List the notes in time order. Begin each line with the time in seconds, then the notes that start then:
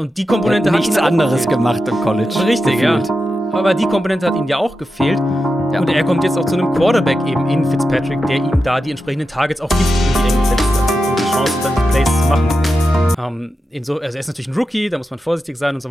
0.29 G#3 D#4 F4
0.74 G#3 D#4 F4
1.17 G#3 D#4 F4
1.47 G#3 D#4 F4
1.91 G#3 D#4 F4
2.35 G#3 D#4 F4
2.64 G#3 D#4 F4
3.09 G#3 D#4 F4
3.53 G#3 D#4 F4
3.82 G#3 D#4 F4
4.27 G#3 D#4 F4
5.00 C#3 C#4 D#4 F4
5.30 G#3
5.44 C#4 D#4 F4
5.59 D#4
5.88 G#3 C#4 D#4 F4, snare
6.18 C#4 D#4 F4
6.47 G#3, snare
6.62 C#4 D#4 F4
6.76 F3, cross-stick, snare
7.06 G#3 C#4 D#4 F4
7.35 C#3 C#4 D#4 F4
7.65 G#3
7.79 C#4 D#4 F4
7.94 D#4, snare
8.23 G#3 C#4 D#4 F4, snare
8.53 kick, snare
9.70 F1 F2 G#3 F4 G4 F5 G5 C6, closed hi-hat, crash, shaker
9.86 shaker
10.00 G#3
10.15 F1 G#3 F4 G4, shaker
10.29 C4, closed hi-hat, shaker
10.44 shaker
10.59 G#1 G#3 F4 G4, snare
10.74 shaker
10.88 G#3 F4 G4, closed hi-hat, shaker
11.03 shaker
11.18 G#3, snare
11.32 G#3 F4 G4, shaker
11.47 C4, cross-stick, snare, closed hi-hat, shaker
11.62 shaker
11.76 A#1 G#3 F4 G4
11.92 shaker
12.06 D#2 D#3 A#3 D#4 F4 A#4 D#5 D#6, closed hi-hat, shaker
12.21 shaker
12.35 A#3
12.50 D#2 A#3 D#4 F4, high timbale, shaker
12.65 D#4, snare, closed hi-hat, shaker
12.80 shaker
12.94 F2 A#3 D#4 F4
13.09 shaker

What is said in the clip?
Und die Komponente hat, hat nichts anderes gefehlt. gemacht im College. Richtig, gefühlt. ja. Aber die Komponente hat ihm ja auch gefehlt. Ja. Und er kommt jetzt auch zu einem Quarterback eben in Fitzpatrick, der ihm da die entsprechenden Targets auch gibt in die engen Fenster und, und die Chance, dann diese Plays zu machen. Ähm, so, also er ist natürlich ein Rookie, da muss man vorsichtig sein und so